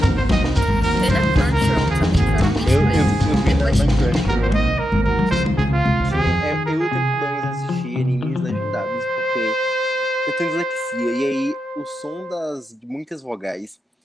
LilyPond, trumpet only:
\new Staff \with { instrumentName = "Trumpet" } { \time 4/4 \key des \major \tempo 4 = 113 bes'16 c''16 ees''8 bes'8 bes'8 c''8 aes'16 bes'8. aes'8 | aes'8 ges'16 aes'2 r4 r16 | bes'16 c''16 ees''8 bes'8 bes'8 c''8 aes'16 f'8. aes'8~ | aes'8 bes'16 aes'2 r4 r16 |
c''1~ | c''1 | }